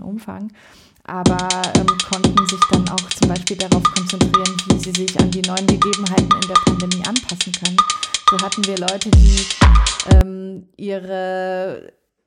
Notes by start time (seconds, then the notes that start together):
1.26 kick, closed hi-hat
1.39 closed hi-hat
1.50 closed hi-hat
1.64 closed hi-hat
1.75 kick, closed hi-hat
1.88 closed hi-hat, high woodblock
2.00 closed hi-hat
2.13 closed hi-hat
2.24 kick, closed hi-hat
2.37 high woodblock
2.49 closed hi-hat
2.62 closed hi-hat, high woodblock
2.73 kick, closed hi-hat
2.87 closed hi-hat
2.98 closed hi-hat
3.11 closed hi-hat
3.22 kick, closed hi-hat
3.36 closed hi-hat
3.47 closed hi-hat
3.60 closed hi-hat
3.72 kick, closed hi-hat
3.85 closed hi-hat, high woodblock
3.96 closed hi-hat
4.10 closed hi-hat
4.21 kick, closed hi-hat
4.34 high woodblock
4.46 closed hi-hat
4.59 closed hi-hat
4.70 kick, closed hi-hat
4.83 closed hi-hat
4.95 closed hi-hat
5.08 closed hi-hat
5.19 kick, closed hi-hat
5.33 closed hi-hat
5.44 closed hi-hat
5.57 closed hi-hat
5.68 kick, closed hi-hat
5.82 closed hi-hat, high woodblock
5.93 closed hi-hat
6.06 closed hi-hat
6.18 kick, closed hi-hat
6.31 high woodblock
6.42 closed hi-hat
6.55 closed hi-hat, high woodblock
6.67 kick, closed hi-hat
6.80 closed hi-hat
6.91 closed hi-hat
7.05 closed hi-hat
7.16 closed hi-hat
7.29 closed hi-hat
7.41 closed hi-hat
7.54 closed hi-hat
7.65 closed hi-hat
7.78 closed hi-hat, high woodblock
7.90 closed hi-hat
8.03 closed hi-hat
8.14 closed hi-hat
8.28 high woodblock
8.39 closed hi-hat
8.52 closed hi-hat
8.64 closed hi-hat
8.77 closed hi-hat
8.88 closed hi-hat
9.01 closed hi-hat
9.13 kick, closed hi-hat, crash
9.26 closed hi-hat
9.37 open hi-hat
9.50 closed hi-hat
9.62 kick, clap, closed hi-hat
9.75 closed hi-hat, high woodblock
9.86 open hi-hat
10.00 closed hi-hat
10.11 kick, closed hi-hat